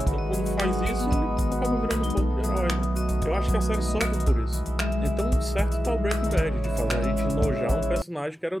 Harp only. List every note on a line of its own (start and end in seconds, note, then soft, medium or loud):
0.00 0.11 C#3 loud
0.00 0.11 G#3 medium
0.00 2.44 C#4 medium
0.00 0.13 E4 loud
0.07 0.18 D#3 medium
0.19 1.11 D#3 medium
0.32 1.17 F#3 loud
0.46 0.85 F#4 medium
0.59 0.71 G#3 medium
0.73 1.17 G#3 medium
0.86 1.51 F#4 medium
0.99 1.65 B3 loud
1.12 1.24 D#3 medium
1.25 1.37 D#3 medium
1.38 1.77 D#3 medium
1.51 2.55 F#4 medium
1.65 4.76 B3 medium
1.78 1.89 D#3 medium
1.91 2.15 D#3 medium
2.04 2.22 G#3 medium
2.16 2.28 D#3 medium
2.29 3.07 D#3 medium
2.43 3.14 F#3 loud
2.55 2.95 F#4 medium
2.69 2.81 A3 medium
2.82 3.87 A3 medium
2.95 3.61 F#4 medium
3.09 3.21 D#3 medium
3.22 3.34 D#3 medium
3.35 4.12 D#3 medium
3.49 4.19 F#3 loud
3.62 4.00 F#4 medium
3.75 4.59 D#4 medium
3.87 4.86 A3 medium
4.00 6.44 F#4 loud
4.13 4.25 D#3 loud
4.26 4.38 D#3 medium
4.39 5.18 D#3 medium
4.53 5.25 E3 loud
4.66 5.05 E4 medium
4.80 4.92 G#3 medium
4.93 5.25 G#3 medium
5.06 5.25 E4 loud
5.19 5.31 D#3 medium
5.33 5.44 D#3 medium
5.46 6.24 D#3 medium
5.58 6.30 E3 loud
5.72 5.91 E4 medium
5.85 6.18 D#4 medium
5.98 6.30 G#3 medium
6.12 6.31 E4 loud
6.25 6.43 D#3 loud
6.38 6.50 C#3 medium
6.51 7.29 C#3 medium
6.65 7.35 E3 loud
6.77 7.17 E4 medium
6.91 7.02 G#3 medium
7.03 8.02 G#3 medium
7.17 7.83 E4 medium
7.30 7.42 C#3 medium
7.43 7.56 C#3 medium
7.57 8.02 C#3 medium
7.70 8.02 E3 loud
7.83 8.02 E4 medium
7.96 8.02 C#4 medium